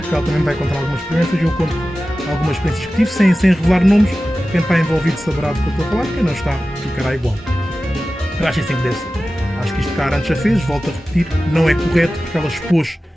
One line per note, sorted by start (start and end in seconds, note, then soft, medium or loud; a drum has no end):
0.02 0.43 F3 medium
0.02 0.51 F3 medium
0.02 0.43 A#3 medium
0.02 0.44 D#4 medium
0.02 0.48 F4 loud
0.02 0.44 A#4 medium
0.02 muted upright bass stroke soft
0.02 hi-hat pedal medium
0.02 ride medium
0.15 0.25 C2 medium
0.15 kick medium
0.15 ride medium
0.26 snare loud
0.26 ride medium
0.39 muted upright bass stroke soft
0.39 kick medium
0.49 0.61 D#2 medium
0.49 1.31 F3 medium
0.49 0.73 G#3 medium
0.49 1.31 A#3 medium
0.49 1.31 D#4 medium
0.49 0.76 G#4 medium
0.49 1.32 A#4 medium
0.49 hi-hat pedal medium
0.49 ride medium
0.63 0.73 F2 medium
0.63 ride medium
0.73 1.11 A#3 medium
0.73 1.11 A#4 loud
0.73 ride medium
0.88 0.97 F3 medium
0.99 muted upright bass stroke soft
0.99 hi-hat pedal medium
0.99 ride medium
1.11 1.41 F3 medium
1.11 1.59 C4 medium
1.11 1.61 C5 loud
1.11 ride medium
1.22 snare loud
1.22 ride medium
1.46 1.57 F3 medium
1.46 kick medium
1.46 hi-hat pedal medium
1.46 ride medium
1.58 1.69 G2 medium
1.58 1.68 F3 medium
1.58 1.71 G#3 medium
1.58 1.69 A#3 medium
1.58 1.69 D#4 medium
1.58 1.70 G#4 medium
1.58 1.70 A#4 medium
1.58 ride medium
1.70 2.01 C2 medium
1.70 1.91 F3 medium
1.70 1.93 F3 medium
1.70 1.91 A#3 medium
1.70 1.91 D#4 medium
1.70 1.93 F4 medium
1.70 1.92 G#4 medium
1.70 kick medium
1.70 ride medium
1.95 2.35 F#3 medium
1.95 2.40 F#3 medium
1.95 2.36 A#3 medium
1.95 2.36 D#4 medium
1.95 2.47 F#4 loud
1.95 2.36 A#4 medium
1.95 hi-hat pedal medium
1.95 ride medium
2.08 2.27 A#1 medium
2.08 kick medium
2.18 snare loud
2.18 ride medium
2.32 kick medium
2.42 2.53 F#2 medium
2.42 2.67 F3 medium
2.42 2.68 G#3 medium
2.42 2.67 A#3 medium
2.42 2.67 D#4 medium
2.42 2.67 G#4 medium
2.42 2.68 G#4 medium
2.42 hi-hat pedal medium
2.42 ride medium
2.55 2.65 C2 medium
2.55 ride medium
2.67 2.77 F2 loud
2.67 2.90 A3 medium
2.67 2.91 A4 medium
2.67 ride medium
2.79 2.89 F3 medium
2.79 snare soft
2.91 3.10 F2 medium
2.91 3.37 C4 medium
2.91 3.37 C5 medium
2.91 hi-hat pedal medium
2.91 ride medium
3.05 snare soft
3.05 ride soft
3.15 snare loud
3.15 ride medium
3.39 kick medium
3.39 hi-hat pedal medium
3.39 ride medium
3.51 3.61 A3 medium
3.51 3.61 C4 medium
3.51 3.61 D#4 medium
3.51 3.62 F4 medium
3.51 muted upright bass stroke soft
3.51 ride medium
3.63 3.83 A#1 loud
3.63 3.83 F3 medium
3.63 3.83 A#3 medium
3.63 3.98 A#3 medium
3.63 3.84 D#4 medium
3.63 3.84 G#4 medium
3.63 3.99 A#4 medium
3.63 kick loud
3.63 ride medium
3.87 4.27 F3 medium
3.87 4.28 A#3 medium
3.87 4.28 D#4 medium
3.87 4.28 G#4 medium
3.87 muted upright bass stroke soft
3.87 hi-hat pedal medium
3.87 ride medium
4.00 4.09 F2 medium
4.00 4.34 C4 medium
4.00 kick medium
4.00 ride medium
4.04 4.35 C5 loud
4.12 snare loud
4.12 ride medium
4.24 muted upright bass stroke soft
4.24 kick medium
4.34 4.45 G#1 medium
4.34 5.15 F3 medium
4.34 5.15 A#3 medium
4.34 4.61 C#4 medium
4.34 5.15 D#4 medium
4.34 5.16 A#4 medium
4.34 hi-hat pedal medium
4.34 ride medium
4.38 4.63 C#5 loud
4.47 4.57 A#1 medium
4.47 snare soft
4.47 ride medium
4.59 4.85 C4 medium
4.59 4.87 C5 medium
4.59 muted upright bass stroke soft
4.59 ride medium
4.70 4.80 A#2 medium
4.70 snare soft
4.83 5.33 A#3 medium
4.83 5.36 A#4 loud
4.83 muted upright bass stroke soft
4.83 hi-hat pedal medium
4.83 ride medium
4.95 5.24 A#2 medium
4.95 snare soft
4.95 ride medium
5.07 snare medium
5.07 ride medium
5.21 snare soft
5.31 5.41 A#2 medium
5.31 5.80 G#3 medium
5.31 5.80 G#4 medium
5.31 kick medium
5.31 hi-hat pedal medium
5.31 ride medium
5.43 5.52 G#2 medium
5.43 5.53 F3 medium
5.43 5.53 A#3 medium
5.43 5.53 D#4 medium
5.43 5.54 G#4 medium
5.43 ride medium
5.55 5.85 C#2 medium
5.55 5.75 F3 medium
5.55 5.75 A#3 medium
5.55 5.75 D#4 medium
5.55 5.76 G#4 medium
5.55 kick medium
5.55 ride medium
5.68 snare soft
5.79 6.19 F3 medium
5.79 6.27 F3 medium
5.79 6.20 A#3 medium
5.79 6.20 D#4 medium
5.79 6.27 F4 medium
5.79 6.20 A#4 medium
5.79 hi-hat pedal medium
5.79 ride medium
5.92 6.11 B1 medium
5.92 kick medium
6.03 snare loud
6.03 ride medium
6.16 kick medium
6.16 snare soft
6.26 6.37 G#1 medium
6.26 7.06 F3 medium
6.26 7.07 A#3 medium
6.26 6.53 A#3 medium
6.26 7.07 D#4 medium
6.26 7.08 G#4 medium
6.26 6.53 A#4 medium
6.26 hi-hat pedal medium
6.26 ride medium
6.40 6.59 C#2 medium
6.40 ride soft
6.51 7.00 G#3 medium
6.51 6.99 G#4 medium
6.51 ride medium
6.64 6.73 C#3 medium
6.74 6.96 C#2 medium
6.74 hi-hat pedal medium
6.74 ride medium
6.88 ride medium
6.98 7.20 D#2 medium
6.98 snare loud
6.98 ride medium
7.13 snare soft
7.23 7.45 F2 medium
7.23 kick medium
7.23 hi-hat pedal medium
7.23 ride medium
7.33 7.43 F3 medium
7.33 7.44 A#3 medium
7.33 7.44 D#4 medium
7.33 7.45 G#4 medium
7.33 ride medium
7.44 7.66 F#2 medium
7.44 7.66 F3 medium
7.44 7.66 A#3 medium
7.44 7.83 C4 medium
7.44 7.67 D#4 medium
7.44 7.67 G#4 medium
7.44 7.84 C5 loud
7.44 kick medium
7.44 ride medium
7.61 snare soft
7.68 8.10 F3 medium
7.68 8.10 A#3 medium
7.68 8.11 D#4 medium
7.68 8.11 A#4 medium
7.68 hi-hat pedal medium
7.68 ride medium
7.83 7.93 C#2 medium
7.83 8.19 C#4 medium
7.83 8.21 C#5 loud
7.83 kick medium
7.83 ride medium
7.95 snare loud
7.95 ride medium
8.07 muted upright bass stroke soft
8.07 kick medium
8.16 8.29 F2 medium
8.16 8.97 F3 medium
8.16 8.98 A#3 medium
8.16 8.98 D#4 medium
8.16 8.42 D#4 medium
8.16 8.98 A#4 medium
8.16 hi-hat pedal medium
8.16 ride medium
8.20 8.42 D#5 loud
8.31 8.40 F#2 medium
8.31 snare soft
8.31 ride medium
8.42 8.67 C#4 medium
8.42 8.69 C#5 loud
8.42 muted upright bass stroke soft
8.42 ride medium
8.54 8.64 F#3 medium
8.66 9.15 C4 medium
8.66 9.15 C5 loud
8.66 muted upright bass stroke soft
8.66 hi-hat pedal medium
8.66 ride medium
8.78 9.07 F#3 medium
8.78 ride medium
8.91 snare loud
8.91 ride medium
9.14 9.24 F#3 medium
9.14 9.59 A#3 medium
9.14 9.66 A#4 medium
9.14 kick medium
9.14 hi-hat pedal medium
9.14 ride medium
9.26 9.36 F2 medium
9.26 9.36 F3 medium
9.26 9.36 A#3 medium
9.26 9.36 D#4 medium
9.26 9.37 F#4 medium
9.26 ride medium
9.36 9.68 G2 medium
9.36 9.57 D3 medium
9.36 9.58 G3 medium
9.36 9.58 C4 medium
9.36 9.58 F4 medium
9.36 kick medium
9.36 ride medium
9.61 10.02 D3 medium
9.61 10.02 G3 medium
9.61 10.13 G3 medium
9.61 10.02 C4 medium
9.61 10.03 F4 medium
9.61 10.13 G4 medium
9.61 hi-hat pedal medium
9.61 ride medium
9.75 9.94 F2 medium
9.75 kick medium
9.85 snare loud
9.85 ride medium
9.99 kick medium
9.99 snare soft
10.09 10.20 D2 medium
10.09 10.33 D3 medium
10.09 10.33 G3 medium
10.09 10.34 C4 medium
10.09 10.34 E4 medium
10.09 10.35 C5 medium
10.09 hi-hat pedal medium
10.09 ride medium
10.13 10.35 C4 medium
10.21 10.31 D2 medium
10.21 ride medium
10.33 10.43 C2 medium
10.33 ride medium
10.38 10.81 A#3 medium
10.38 10.81 A#4 medium
10.46 10.55 C3 medium
10.57 10.77 C2 medium
10.57 hi-hat pedal medium
10.57 ride medium
10.72 ride medium
10.83 snare loud
10.83 ride medium
10.96 snare soft
11.06 kick medium
11.06 hi-hat pedal medium
11.06 ride medium
11.18 11.27 D3 medium
11.18 11.27 G3 medium
11.18 11.28 C4 medium
11.18 11.28 E4 medium
11.18 muted upright bass stroke soft
11.18 ride medium
11.29 11.50 F2 loud
11.29 11.49 C3 medium
11.29 11.53 D#3 medium
11.29 11.49 F3 medium
11.29 11.50 A#3 medium
11.29 11.50 D#4 medium
11.29 11.53 D#4 medium
11.29 kick medium
11.29 ride medium
11.52 11.93 C3 medium
11.52 11.93 F3 medium
11.52 11.99 F3 medium
11.52 11.94 A#3 medium
11.52 11.94 D#4 medium
11.52 11.99 F4 loud
11.52 muted upright bass stroke soft
11.52 hi-hat pedal medium
11.52 ride medium
11.67 11.76 C2 medium
11.67 kick medium
11.67 ride medium
11.78 snare loud
11.78 ride medium
11.91 muted upright bass stroke soft
11.91 kick medium
12.00 12.12 D#2 medium
12.00 12.71 C3 medium
12.00 12.71 F3 medium
12.00 12.58 G#3 medium
12.00 12.71 A#3 medium
12.00 12.71 D#4 medium
12.00 12.63 G#4 loud
12.00 hi-hat pedal medium
12.00 ride medium
12.15 12.24 F2 medium
12.15 snare soft
12.15 ride medium
12.27 ride medium
12.39 12.48 F3 medium
12.39 snare soft
12.49 muted upright bass stroke soft
12.49 hi-hat pedal medium
12.49 ride medium
12.61 12.71 F3 medium
12.61 12.71 A#3 medium
12.61 12.71 A#4 loud
12.61 snare soft
12.61 ride medium